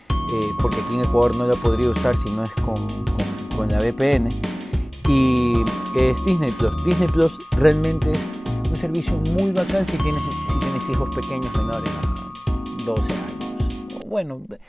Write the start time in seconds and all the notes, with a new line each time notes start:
0.10 D#2 F#3 A#3 C#4 D#4 F4 C#6, kick, closed hi-hat
0.29 closed hi-hat
0.42 closed hi-hat
0.58 C#2 F#3 A#3 C#4 D#4 F4 D#6, kick, closed hi-hat
0.71 snare, closed hi-hat
0.91 closed hi-hat
1.02 C#2 F#3 A#3 C#4 D#4 F4, kick, closed hi-hat
1.22 closed hi-hat
1.33 closed hi-hat
1.52 muted upright bass stroke, snare, closed hi-hat
1.64 D#2 F#3 A#3 C#4 D#4 F4 D#6, kick, closed hi-hat
1.83 closed hi-hat
1.96 snare, closed hi-hat
2.13 kick, closed hi-hat
2.27 closed hi-hat
2.45 closed hi-hat
2.57 G#1 G#3 A#3 C4 D#4 F#4, kick, closed hi-hat
2.76 closed hi-hat
2.89 closed hi-hat
3.07 G#1 G#3 A#3 C4 D#4 F#4, kick, closed hi-hat
3.19 snare, closed hi-hat
3.38 closed hi-hat
3.49 A#1 G#3 A#3 C4 D#4 F#4, closed hi-hat
3.70 kick, closed hi-hat
3.80 closed hi-hat
4.00 closed hi-hat
4.11 G#1 G#3 A#3 C4 D#4 F#4, kick, closed hi-hat
4.31 closed hi-hat
4.43 snare, closed hi-hat
4.61 closed hi-hat
4.73 C#2, kick, closed hi-hat
4.93 closed hi-hat
5.04 D#2 F#3 A#3 C#4 D#4 F4 C#6, kick, closed hi-hat
5.24 closed hi-hat
5.37 closed hi-hat
5.53 C#2 F#3 A#3 C#4 D#4 F4 D#6, kick, closed hi-hat
5.66 snare, closed hi-hat
5.86 closed hi-hat
5.98 C#2 F#3 A#3 C#4 D#4 F4, kick, closed hi-hat
6.17 closed hi-hat
6.28 closed hi-hat
6.47 muted upright bass stroke, snare, closed hi-hat
6.59 D#2 F#3 A#3 C#4 D#4 F4 D#6, kick, closed hi-hat
6.78 closed hi-hat
6.91 snare, closed hi-hat
7.08 kick, closed hi-hat
7.21 closed hi-hat
7.40 closed hi-hat
7.52 G#1 G#3 A#3 C4 D#4 F#4, kick, closed hi-hat
7.71 closed hi-hat
7.84 closed hi-hat
8.02 G#1 G#3 A#3 C4 D#4 F#4, kick, closed hi-hat
8.14 snare, closed hi-hat
8.33 closed hi-hat
8.45 A#1 G#3 A#3 C4 D#4 F#4, closed hi-hat
8.65 kick, closed hi-hat
8.75 closed hi-hat
8.95 closed hi-hat
9.06 G#1 G#3 A#3 C4 D#4 F#4, closed hi-hat
9.25 closed hi-hat
9.38 closed hi-hat
9.55 snare, closed hi-hat
9.69 C#2, snare, closed hi-hat
9.88 snare, closed hi-hat
10.00 D#2 F#3 A#3 C#4 D#4 F4 C#6, kick, crash
10.18 closed hi-hat
10.31 closed hi-hat
10.47 C#2 F#3 A#3 C#4 D#4 F4 D#6, kick, closed hi-hat
10.61 snare, closed hi-hat
10.81 closed hi-hat
10.92 C#2 F#3 A#3 C#4 D#4 F4, kick, closed hi-hat
11.12 closed hi-hat
11.22 closed hi-hat
11.42 muted upright bass stroke, snare, closed hi-hat
11.54 D#2 F#3 A#3 C#4 D#4 F4 D#6, kick, closed hi-hat
11.73 closed hi-hat
11.86 snare, closed hi-hat
12.03 kick, closed hi-hat
12.16 closed hi-hat
12.35 closed hi-hat
12.47 G#3 A#3 C4 D#4 F#4, kick, closed hi-hat
12.66 closed hi-hat
12.79 closed hi-hat
12.97 G#3 A#3 C4 D#4 F#4, kick, closed hi-hat
13.09 snare, closed hi-hat
13.28 closed hi-hat
13.40 G#3 A#3 C4 D#4 F#4, closed hi-hat
13.60 kick, closed hi-hat
13.70 closed hi-hat
13.90 closed hi-hat